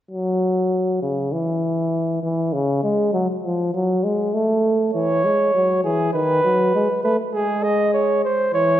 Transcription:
0.11 euphonium F#3
1.02 euphonium C#3
1.32 euphonium E3
2.23 euphonium E3
2.53 euphonium C#3
2.83 euphonium G#3
3.13 euphonium F#3
3.44 euphonium F3
3.74 euphonium F#3
4.04 euphonium G#3
4.34 euphonium A3
4.94 euphonium E3, flugelhorn C#5
5.25 euphonium G#3
5.54 euphonium F#3
5.84 euphonium E3, flugelhorn G#4
6.13 euphonium D#3, flugelhorn B4
6.44 euphonium F#3
6.75 euphonium G#3
7.03 euphonium A3, flugelhorn B4
7.33 euphonium G#3, flugelhorn G#4
7.63 flugelhorn D#5
7.94 flugelhorn C#5
8.24 flugelhorn C5
8.54 euphonium E3, flugelhorn C#5

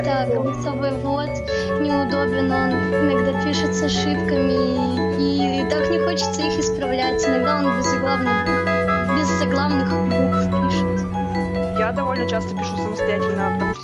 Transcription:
Already playing: cello B2
0.04 vibraphone C#5, grand piano D5
0.45 grand piano D4, vibraphone C#6, flute D6
0.65 vibraphone C#5
0.87 grand piano A4
1.06 vibraphone A5, flute A5
1.27 vibraphone C#5, grand piano D5
1.48 cello F#2, vibraphone A4, oboe A4, grand piano C#5
1.69 oboe A4, grand piano C#5, flute C#6
1.89 grand piano A4, oboe A4, vibraphone G#5, flute A5
2.10 grand piano E4, vibraphone A4, oboe A4
2.31 oboe A4
2.50 grand piano G#4, oboe A4, vibraphone F#5, flute F#5
2.71 grand piano E4, vibraphone A4, oboe A4
2.92 vibraphone A4, oboe A4, grand piano C#5
3.12 oboe A4, grand piano C#5, flute C#6
3.33 grand piano A4, oboe A4, vibraphone G#5, flute A5
3.53 grand piano E4, vibraphone A4, oboe A4
3.75 oboe A4
3.94 grand piano G#4, oboe A4, vibraphone F#5, flute F#5
4.14 grand piano E4, vibraphone A4
4.36 vibraphone A4, grand piano C#5
4.57 grand piano C#5, flute C#6
4.76 grand piano A4, vibraphone G#5, flute A5
4.97 grand piano E4, vibraphone A4
5.38 grand piano G#4, vibraphone F#5, flute F#5
5.58 grand piano E4, vibraphone A4
5.79 vibraphone A4, grand piano C#5
6.00 grand piano C#5, flute C#6
6.21 grand piano A4, vibraphone G#5, flute A5
6.41 grand piano E4, vibraphone A4
6.82 grand piano G#4, vibraphone F#5, flute F#5
7.02 grand piano E4, vibraphone A4
7.23 cello F#2, oboe G#4, vibraphone B4, grand piano E5
7.44 oboe G#4, grand piano E5, flute E6
7.64 oboe G#4, grand piano C#5, vibraphone B5, flute C#6
7.84 grand piano E4, oboe G#4, vibraphone B4
8.05 oboe G#4
8.26 oboe G#4, grand piano B4, vibraphone G#5, flute G#5
8.46 grand piano E4, oboe G#4, vibraphone B4
8.66 oboe G#4, vibraphone B4, grand piano E5
8.88 oboe G#4, grand piano E5, flute E6
9.07 oboe G#4, grand piano C#5, vibraphone B5, flute C#6
9.28 grand piano E4, oboe G#4, vibraphone B4
9.49 oboe G#4
9.70 oboe G#4, grand piano B4, flute G#5, vibraphone G#5
9.90 grand piano E4, vibraphone B4
10.11 vibraphone B4, grand piano E5
10.32 grand piano E5, flute E6
10.52 grand piano C#5, vibraphone B5, flute C#6
10.73 grand piano E4, vibraphone B4
11.14 grand piano B4, flute G#5, vibraphone G#5
11.35 grand piano E4, vibraphone B4
11.55 vibraphone B4, grand piano E5
11.76 grand piano E5, flute E6
11.96 grand piano C#5, vibraphone B5, flute C#6
12.16 grand piano E4, vibraphone B4
12.57 grand piano B4, vibraphone G#5, flute G#5
12.78 grand piano E4, vibraphone B4
12.98 cello F#2, vibraphone A4, oboe A4, grand piano C#5
13.19 oboe A4, grand piano C#5, flute C#6
13.39 oboe A4, grand piano A4, vibraphone G#5, flute A5
13.59 grand piano E4, oboe A4, vibraphone A4

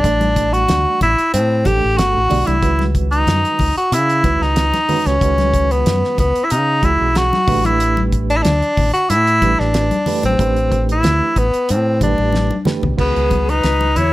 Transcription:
Already playing: tenor saxophone D4
0.04 fingered electric bass A1, reed electric piano E3 G3 A3 D4 D5, kick, closed hi-hat
0.21 closed hi-hat, high conga
0.36 kick, closed hi-hat
0.53 tenor saxophone F#4, closed hi-hat
0.68 fingered electric bass D2, snare, closed hi-hat, high conga, low conga
1.01 fingered electric bass A1, tenor saxophone E4, kick, closed hi-hat, low conga
1.18 muted fingered electric bass stroke, closed hi-hat
1.33 fingered electric bass A2, tenor saxophone C4, closed hi-hat
1.65 fingered electric bass A1, reed electric piano E3 A3 D4 G4 A4, tenor saxophone G4, kick, closed hi-hat, high conga
1.84 fingered electric bass A1
1.97 fingered electric bass G1, tenor saxophone F#4, snare, closed hi-hat
2.17 fingered electric bass A1
2.29 fingered electric bass B1, reed electric piano E3 A3 D4 G4 D5, open hi-hat, low conga
2.47 fingered electric bass C2, tenor saxophone E4, closed hi-hat, high conga
2.62 fingered electric bass C#2, reed electric piano D#3 G#3 C#4 F#4 B4, kick, closed hi-hat
2.79 snare, high conga
2.95 kick, closed hi-hat
3.11 tenor saxophone D#4, closed hi-hat
3.27 fingered electric bass F#2, snare, closed hi-hat, high conga, low conga
3.45 closed hi-hat
3.59 fingered electric bass C#2, kick, open hi-hat, low conga
3.76 tenor saxophone F#4, muted fingered electric bass stroke, closed hi-hat
3.92 fingered electric bass C#3, tenor saxophone E4, closed hi-hat
4.10 closed hi-hat
4.23 fingered electric bass C#2, reed electric piano D#3 G#3 C#4 F#4 B4, kick, closed hi-hat, high conga
4.41 fingered electric bass C#2, tenor saxophone D#4, snare
4.56 snare, closed hi-hat
4.74 snare, closed hi-hat, high conga
4.88 reed electric piano D#3 G#3 C#4 F#4 B4, open hi-hat, low conga
5.06 fingered electric bass C#2, tenor saxophone C#4, snare, closed hi-hat
5.20 fingered electric bass C#2, reed electric piano D#3 G#3 C#4 F#4 B4, kick, closed hi-hat
5.38 snare, closed hi-hat, high conga
5.54 kick, closed hi-hat
5.71 tenor saxophone B3, closed hi-hat
5.86 fingered electric bass F#2, snare, closed hi-hat, high conga, low conga
6.04 snare
6.18 fingered electric bass C#2, tenor saxophone B3, kick, closed hi-hat, low conga
6.36 muted fingered electric bass stroke, closed hi-hat
6.44 tenor saxophone E4
6.50 fingered electric bass C#3, tenor saxophone D#4, closed hi-hat
6.82 fingered electric bass C#2, reed electric piano E3 G#3 C#4 F#4 G#4, tenor saxophone E4, kick, closed hi-hat
7.01 fingered electric bass B1
7.15 tenor saxophone F#4, snare, closed hi-hat
7.33 snare, high conga
7.47 fingered electric bass A1, reed electric piano E3 A3 D4 G4 B4, kick, open hi-hat, low conga
7.65 tenor saxophone E4, closed hi-hat, high conga
7.80 closed hi-hat
7.97 high conga
8.12 kick, closed hi-hat
8.30 tenor saxophone D4, closed hi-hat
8.36 tenor saxophone E4
8.43 fingered electric bass D2, tenor saxophone D4, snare, closed hi-hat, high conga, low conga
8.62 closed hi-hat
8.77 fingered electric bass A1, kick, open hi-hat, low conga
8.93 tenor saxophone F#4, closed hi-hat
9.10 fingered electric bass A2, tenor saxophone E4, closed hi-hat
9.27 closed hi-hat
9.41 fingered electric bass A1, reed electric piano E3 A3 D4 G4 B4, kick, closed hi-hat, high conga
9.59 fingered electric bass A1, tenor saxophone D4, snare
9.74 snare, closed hi-hat
9.91 closed hi-hat, high conga
10.06 reed electric piano E3 A3 D4 G4 B4, open hi-hat, low conga
10.23 fingered electric bass A1, tenor saxophone C4, closed hi-hat, high conga
10.38 fingered electric bass A1, reed electric piano E3 A3 D4 G4 B4, kick, closed hi-hat
10.56 closed hi-hat
10.72 kick, closed hi-hat
10.89 tenor saxophone E4, closed hi-hat
11.03 fingered electric bass D2, snare, closed hi-hat, low conga
11.36 fingered electric bass A1, tenor saxophone B3, kick, closed hi-hat
11.54 muted fingered electric bass stroke, closed hi-hat
11.69 fingered electric bass A2, tenor saxophone C4, closed hi-hat
12.00 fingered electric bass A1, reed electric piano E3 A3 D4 G4 B4, tenor saxophone D4, kick, closed hi-hat, high conga, low conga
12.18 fingered electric bass A1, high conga
12.32 snare, high conga
12.51 high conga
12.65 reed electric piano E3 A3 D4 G4 B4, snare, low conga
12.83 fingered electric bass B1, floor tom, low conga
12.96 fingered electric bass C#2, reed electric piano D#3 G#3 C#4 F#4 B4, kick, crash
13.00 tenor saxophone B3, flute G#4
13.16 fingered electric bass C#2, closed hi-hat
13.31 kick, closed hi-hat, high conga, low conga
13.49 tenor saxophone D#4, flute B4, closed hi-hat
13.63 fingered electric bass C#2, snare, closed hi-hat
13.81 high conga
13.96 fingered electric bass E2, tenor saxophone E4, flute C#5, closed hi-hat, low conga

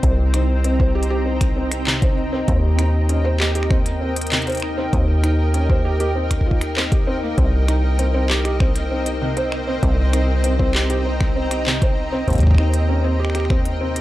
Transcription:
Already playing: ambient pad C4 C5 D#5 G5 A#5, synth texture D#4 D#5
0.03 acid bass C2, felt piano C4, kick, closed hi-hat
0.34 felt piano D#4, finger snap, closed hi-hat
0.64 felt piano C4, closed hi-hat
0.80 felt piano C5, kick
0.95 felt piano G4
1.03 closed hi-hat
1.10 felt piano G4
1.26 felt piano C4
1.41 finger snap, kick, closed hi-hat
1.56 felt piano C4
1.72 finger snap, closed hi-hat
1.87 felt piano C3, clap
2.02 felt piano C5, kick, closed hi-hat
2.33 felt piano C4
2.48 acid bass D#2, felt piano C4, ambient pad A#4, kick, closed hi-hat
2.79 felt piano D#4, finger snap, closed hi-hat
3.09 felt piano C#4, closed hi-hat
3.25 felt piano C5
3.40 felt piano G4, finger snap, clap
3.55 felt piano G4, closed hi-hat
3.63 finger snap
3.70 felt piano C4, finger snap, kick
3.86 closed hi-hat
4.01 felt piano C4
4.16 closed hi-hat
4.21 closed hi-hat
4.27 closed hi-hat
4.32 felt piano C3, clap, closed hi-hat
4.37 closed hi-hat
4.42 closed hi-hat
4.47 felt piano C5, closed hi-hat
4.50 closed hi-hat
4.52 closed hi-hat
4.55 closed hi-hat
4.57 closed hi-hat
4.60 finger snap, closed hi-hat
4.78 felt piano C4
4.93 acid bass D#2, felt piano C4, kick, closed hi-hat
5.24 felt piano D#4, finger snap, closed hi-hat
5.54 felt piano C#4, closed hi-hat
5.70 felt piano C5, kick
5.85 felt piano G4
6.00 felt piano G4, closed hi-hat
6.15 felt piano C4
6.31 finger snap, kick, closed hi-hat
6.41 kick
6.46 felt piano F4
6.51 kick
6.61 finger snap, closed hi-hat
6.77 felt piano C4, clap
6.92 felt piano G4, kick, closed hi-hat
7.07 felt piano C4
7.23 felt piano A#3
7.38 acid bass C2, felt piano C4, ambient pad C4, kick, closed hi-hat
7.67 felt piano D#4, ambient pad C5, finger snap, closed hi-hat
7.99 felt piano C4, closed hi-hat
8.14 felt piano C4
8.30 felt piano G4, finger snap, clap
8.45 felt piano G4, finger snap, closed hi-hat
8.60 felt piano C4, finger snap, kick
8.76 closed hi-hat
8.91 felt piano C4
9.06 closed hi-hat
9.16 ambient pad A#5
9.22 felt piano C3
9.37 felt piano C5, closed hi-hat
9.52 finger snap
9.67 felt piano C4
9.83 acid bass C2, felt piano C4, kick, closed hi-hat
10.13 felt piano D#4, finger snap, closed hi-hat
10.44 felt piano C4, closed hi-hat
10.59 felt piano C4, kick
10.75 felt piano G4, clap
10.90 felt piano G4, closed hi-hat
11.05 felt piano C4
11.21 finger snap, kick
11.36 felt piano C4
11.51 finger snap, closed hi-hat
11.66 felt piano C3, clap
11.82 felt piano C5, kick, closed hi-hat
12.12 felt piano C4
12.28 acid bass D#2, felt piano C4, ambient pad A#4, kick, closed hi-hat
12.30 kick, closed hi-hat
12.33 kick, closed hi-hat
12.35 closed hi-hat
12.38 kick, closed hi-hat
12.40 kick, closed hi-hat
12.47 kick
12.51 kick
12.55 felt piano D#4, finger snap, kick
12.74 closed hi-hat
12.89 felt piano C#4
13.04 felt piano C4
13.20 felt piano G4
13.25 finger snap
13.30 finger snap
13.35 felt piano G4, finger snap, closed hi-hat
13.40 finger snap
13.45 finger snap
13.50 felt piano C4, finger snap, kick
13.65 closed hi-hat
13.81 felt piano C4
13.96 closed hi-hat

